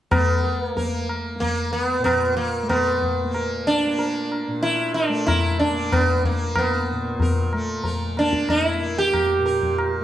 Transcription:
0.11 2.62 A3 medium
0.11 0.64 B3 medium
0.11 tabla na medium
0.11 tabla ge medium
0.44 0.74 A#4 soft
0.64 1.04 A#3 medium
0.75 1.36 A#3 medium
0.75 1.07 A#4 soft
0.75 tabla tin medium
0.75 tabla ge medium
1.09 tabla na medium
1.36 3.24 A#3 soft
1.40 1.72 A#3 medium
1.40 tabla tin medium
1.40 tabla ge medium
1.73 2.03 B3 medium
1.99 4.47 A#2 medium
2.04 2.36 B3 medium
2.04 tabla na medium
2.04 tabla ge medium
2.37 2.69 A#3 medium
2.63 5.09 A3 soft
2.69 3.30 B3 medium
2.69 tabla na medium
2.69 tabla ge medium
3.02 tabla ge soft
3.24 3.87 A#3 medium
3.34 3.65 A#4 soft
3.34 tabla na medium
3.67 4.62 D4 medium
3.87 5.70 A#3 medium
3.99 4.29 A#4 soft
3.99 tabla tin medium
4.32 tabla na soft
4.48 6.91 A#2 medium
4.62 4.94 E4 medium
4.62 tabla tin medium
4.94 5.26 D4 medium
4.94 tabla na soft
5.09 7.53 A3 medium
5.27 5.59 E4 medium
5.27 tabla na medium
5.27 tabla ge medium
5.59 5.93 D4 medium
5.59 tabla ge soft
5.70 6.30 A#3 soft
5.92 6.25 B3 medium
5.92 tabla na medium
5.92 tabla ge medium
6.24 6.58 A#3 medium
6.24 tabla ge soft
6.30 8.17 A#3 medium
6.56 7.50 B3 medium
6.56 tabla na medium
6.56 tabla ge medium
6.92 9.39 A#2 medium
7.20 7.52 A#4 soft
7.20 tabla tin medium
7.20 tabla ge medium
7.53 10.00 A3 medium
7.53 tabla na soft
7.84 8.15 A#4 soft
7.84 tabla tin medium
7.84 tabla ge medium
8.17 8.77 A#3 medium
8.17 8.50 D4 medium
8.17 tabla na soft
8.33 tabla ke soft
8.49 8.98 E4 medium
8.49 tabla na medium
8.49 tabla ge medium
8.77 10.03 A#3 medium
8.98 9.91 G4 loud
9.13 tabla na medium
9.13 tabla ge medium
9.39 10.03 A#2 medium
9.46 9.76 A#4 soft
9.46 tabla te medium
9.62 tabla ge soft
9.78 tabla na medium

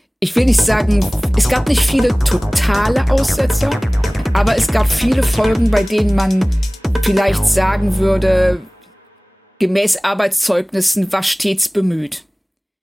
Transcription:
0.37 0.41 G#2 medium
0.37 kick loud
0.37 closed hi-hat medium
0.48 0.55 G#1 medium
0.48 0.51 B3 medium
0.48 closed hi-hat medium
0.59 0.66 G#1 loud
0.59 0.65 G#2 medium
0.59 cross-stick medium
0.59 open hi-hat loud
0.69 0.77 G#1 medium
0.69 0.75 B2 loud
0.69 closed hi-hat medium
0.80 0.86 A2 loud
0.80 kick loud
0.80 closed hi-hat medium
0.91 0.98 G#1 medium
0.91 1.00 G#2 medium
0.91 closed hi-hat medium
1.02 1.09 G#1 loud
1.02 1.08 F#2 loud
1.02 open hi-hat loud
1.13 1.20 G#1 medium
1.13 1.16 G#2 medium
1.13 closed hi-hat medium
1.23 1.27 B3 medium
1.23 kick loud
1.23 closed hi-hat medium
1.34 1.41 G#1 medium
1.34 1.40 G#2 loud
1.34 closed hi-hat medium
1.45 1.52 G#1 loud
1.45 1.51 B2 loud
1.45 open hi-hat loud
1.56 1.63 G#1 medium
1.56 1.62 A2 loud
1.56 closed hi-hat medium
1.67 1.75 G#2 medium
1.67 kick loud
1.67 closed hi-hat medium
1.77 1.85 G#1 medium
1.77 1.83 F#2 loud
1.77 cross-stick medium
1.77 closed hi-hat medium
1.88 1.95 G#1 loud
1.88 1.92 G#2 medium
1.88 open hi-hat loud
1.99 2.06 G#1 medium
1.99 2.02 B3 medium
1.99 cross-stick medium
1.99 closed hi-hat medium
2.10 2.16 G#2 loud
2.10 kick loud
2.10 closed hi-hat medium
2.20 2.28 G#1 medium
2.20 2.26 B2 loud
2.20 closed hi-hat medium
2.31 2.39 G#1 loud
2.31 2.37 A2 loud
2.31 cross-stick medium
2.31 open hi-hat loud
2.42 2.49 G#1 medium
2.42 2.51 G#2 medium
2.42 closed hi-hat medium
2.53 2.59 F#2 loud
2.53 kick loud
2.53 closed hi-hat medium
2.64 2.71 A1 medium
2.64 2.67 G#2 medium
2.64 closed hi-hat medium
2.74 2.82 A1 loud
2.74 2.78 B3 medium
2.74 open hi-hat loud
2.85 2.93 A1 medium
2.85 2.91 G#2 loud
2.85 closed hi-hat medium
2.96 3.02 B2 loud
2.96 kick loud
2.96 closed hi-hat medium
3.07 3.14 G#1 medium
3.07 3.13 A2 loud
3.07 closed hi-hat medium
3.18 3.25 G#1 medium
3.18 3.27 G#2 medium
3.18 open hi-hat loud
3.28 3.36 G#1 medium
3.28 3.34 F#2 loud
3.28 closed hi-hat medium
3.39 3.43 G#2 medium
3.39 kick loud
3.39 closed hi-hat medium
3.50 3.57 G#2 medium
3.50 3.53 B3 medium
3.50 cross-stick medium
3.50 closed hi-hat medium
3.61 3.67 G#2 loud
3.61 3.68 G#2 loud
3.61 open hi-hat loud
3.71 3.79 G#2 medium
3.71 3.77 B2 loud
3.71 cross-stick loud
3.71 closed hi-hat medium
3.82 3.88 A2 loud
3.82 kick loud
3.82 closed hi-hat medium
3.93 4.01 G#1 medium
3.93 4.02 G#2 medium
3.93 closed hi-hat medium
4.04 4.11 G#1 loud
4.04 4.10 F#2 medium
4.04 cross-stick medium
4.04 open hi-hat loud
4.15 4.22 G#1 medium
4.15 4.18 G#2 medium
4.15 closed hi-hat medium
4.25 4.29 B3 medium
4.25 kick loud
4.25 closed hi-hat medium
4.36 4.44 G#1 medium
4.36 4.42 G#2 loud
4.36 closed hi-hat medium
4.47 4.54 G#1 loud
4.47 4.53 B2 medium
4.47 open hi-hat loud
4.58 4.65 G#1 medium
4.58 4.64 A2 loud
4.58 closed hi-hat medium
4.69 4.78 G#2 medium
4.69 kick loud
4.69 closed hi-hat medium
4.79 4.87 G#1 medium
4.79 4.85 F#2 loud
4.79 closed hi-hat medium
4.90 4.98 G#1 loud
4.90 4.94 G#2 medium
4.90 open hi-hat loud
5.01 5.08 G#1 medium
5.01 5.05 B3 medium
5.01 closed hi-hat medium
5.12 5.18 G#2 loud
5.12 kick loud
5.12 closed hi-hat medium
5.23 5.30 G#1 medium
5.23 5.29 B2 loud
5.23 cross-stick medium
5.23 closed hi-hat medium
5.33 5.41 G#1 loud
5.33 5.39 A2 loud
5.33 open hi-hat loud
5.44 5.52 G#1 medium
5.44 5.53 G#2 medium
5.44 cross-stick loud
5.44 closed hi-hat medium
5.55 kick loud
5.55 closed hi-hat medium
5.66 closed hi-hat medium
5.77 cross-stick loud
5.77 open hi-hat loud
5.87 closed hi-hat medium
5.98 kick loud
5.98 closed hi-hat medium
6.09 closed hi-hat medium
6.20 open hi-hat loud
6.31 closed hi-hat medium
6.41 kick loud
6.41 closed hi-hat medium
6.52 closed hi-hat medium
6.63 open hi-hat loud
6.74 closed hi-hat medium
6.85 kick loud
6.85 closed hi-hat medium
6.95 cross-stick loud
6.95 closed hi-hat medium
7.06 cross-stick medium
7.06 open hi-hat loud
7.17 cross-stick loud
7.17 closed hi-hat medium
7.28 8.53 G#1 loud
7.28 7.48 G#2 medium

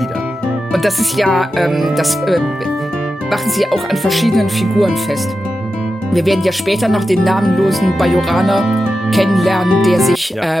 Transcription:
0.00 0.13 C3 medium
0.00 0.45 E5 medium
0.14 0.38 C3 medium
0.14 0.29 E4 medium
0.42 0.66 A#2 medium
0.42 0.57 C4 medium
0.42 0.51 D5 medium
0.50 0.58 E5 medium
0.57 1.01 D5 medium
0.71 0.85 E4 medium
0.98 1.12 E4 medium
0.98 1.54 E5 medium
1.12 1.24 C3 medium
1.26 1.49 C3 medium
1.26 1.40 G4 medium
1.53 2.24 D3 medium
1.53 1.67 A4 medium
1.81 1.95 C4 medium
1.81 2.40 E5 medium
2.09 2.23 E4 medium
2.37 2.61 C3 medium
2.37 2.51 D4 medium
2.37 3.23 D5 medium
2.65 2.79 D4 medium
2.79 2.91 D3 medium
2.92 3.16 D3 medium
2.92 3.07 F4 medium
3.20 3.44 C3 medium
3.20 3.35 D4 medium
3.20 3.78 C5 medium
3.49 3.63 F4 medium
3.76 3.90 F4 medium
3.76 4.06 A#4 medium
3.90 4.02 D3 medium
4.04 4.28 E3 medium
4.04 4.18 G4 medium
4.04 4.32 C5 medium
4.32 5.04 A2 medium
4.32 4.46 G4 medium
4.32 6.55 C5 medium
4.60 4.74 C4 medium
4.88 5.02 E4 medium
5.16 5.41 G2 medium
5.16 5.31 C4 medium
5.45 5.59 C4 medium
5.59 5.71 A2 medium
5.73 5.97 A2 medium
5.73 5.88 E4 medium
6.02 6.26 G2 medium
6.02 6.16 C4 medium
6.30 6.45 E4 medium
6.59 6.74 E4 medium
6.74 6.86 A2 medium
6.88 7.12 A2 medium
6.88 7.02 G4 medium
6.88 7.01 A4 medium
7.16 7.40 A2 medium
7.16 9.44 C4 medium
7.16 7.31 G4 medium
7.16 7.70 A4 medium
7.45 7.59 C4 medium
7.59 7.83 D3 medium
7.73 7.87 E4 medium
7.73 8.31 C5 medium
7.87 8.23 E2 medium
8.02 8.16 C4 medium
8.29 8.42 A2 medium
8.29 8.44 C4 medium
8.29 8.87 E5 medium
8.58 8.94 A2 medium
8.58 8.72 E4 medium
8.85 9.00 C4 medium
8.85 10.00 D5 medium
9.00 9.24 A2 medium
9.14 9.28 E4 medium
9.29 9.53 A2 medium
9.43 9.57 E4 medium
9.43 9.97 E4 medium
9.71 9.83 A2 medium
9.71 9.85 G4 medium
9.98 10.15 C3 medium
9.98 10.15 F4 medium
9.98 10.13 G4 medium
9.98 10.15 C5 medium

